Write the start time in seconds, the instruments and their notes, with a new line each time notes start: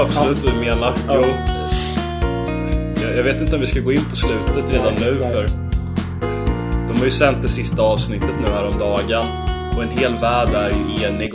Already playing: fingered electric bass A#1, grand piano A#2 F3 A#3 D4 F4 A#4, violin section A#4 A#5
0.10 snare
0.22 fingered electric bass D2, snare
0.35 snare
0.47 fingered electric bass D#2, grand piano A#2 D#4 F#4 A#4, clean electric guitar A#4, kick, closed hi-hat
0.72 kick, closed hi-hat
0.84 fingered electric bass D#2
0.96 fingered electric bass D#2, snare, clap, closed hi-hat
1.21 clean electric guitar F#4, closed hi-hat
1.33 closed hi-hat
1.46 clean electric guitar F#4, kick, closed hi-hat
1.72 fingered electric bass D#2, kick, closed hi-hat
1.96 clean electric guitar F4, snare, clap, closed hi-hat
2.21 fingered electric bass A#1, grand piano C#4 F4 A#4, kick, open hi-hat
2.47 fingered electric bass A#1, clean electric guitar D#4, closed hi-hat
2.72 kick, closed hi-hat
2.96 fingered electric bass A#1, clean electric guitar D#4, snare, clap, closed hi-hat
3.22 closed hi-hat
3.35 snare
3.47 kick, closed hi-hat
3.72 fingered electric bass A#1, kick, closed hi-hat
3.97 snare, clap, closed hi-hat
4.22 fingered electric bass F#1, grand piano C#4 F4 A#4, kick, open hi-hat
4.47 fingered electric bass F1, grand piano F3 B3 F4 G#4, kick, closed hi-hat
4.72 kick, closed hi-hat
4.85 fingered electric bass F1
4.97 fingered electric bass F1, snare, clap, closed hi-hat
5.22 closed hi-hat
5.47 kick, closed hi-hat
5.72 fingered electric bass F1, kick, closed hi-hat
5.97 snare, clap, closed hi-hat
6.21 fingered electric bass G#1, grand piano B3 F4 G#4, open hi-hat
6.46 fingered electric bass A#1, grand piano A#2 F3 D4 F4 A#4, kick, closed hi-hat
6.60 closed hi-hat
6.72 kick, closed hi-hat
6.97 fingered electric bass A#1, snare, clap, closed hi-hat
7.21 closed hi-hat
7.34 closed hi-hat
7.47 kick, snare
7.72 fingered electric bass A#1, high tom
7.97 mid tom
8.21 fingered electric bass D2, grand piano D4 F4 A#4, floor tom
8.35 floor tom
8.46 fingered electric bass D#2, grand piano A#2 D#4 F4 F#4, clean electric guitar A#4, kick, closed hi-hat
8.60 closed hi-hat
8.71 grand piano D#4 F4 G#4, kick, closed hi-hat
8.84 fingered electric bass D#2
8.97 fingered electric bass D#2, snare, clap, closed hi-hat
9.22 clean electric guitar F#4, closed hi-hat
9.34 closed hi-hat
9.47 clean electric guitar F#4, kick, closed hi-hat
9.72 fingered electric bass D#2, kick, closed hi-hat
9.97 clean electric guitar F4, snare, clap, closed hi-hat
10.21 fingered electric bass C#2, closed hi-hat
10.46 fingered electric bass D#2, grand piano A#2 D#4 F4 F#4, clean electric guitar D#4, kick, closed hi-hat
10.71 grand piano D#4 F4 F#4, kick, closed hi-hat
10.97 fingered electric bass D#2, clean electric guitar D#4, snare, clap, closed hi-hat
11.22 closed hi-hat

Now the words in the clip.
absolut vad du menar. Ja. Jo, jag, jag vet inte om vi ska gå in på slutet redan Nej, nu nej. för de har ju sänt det sista avsnittet nu här om dagen och en hel värld är ju enig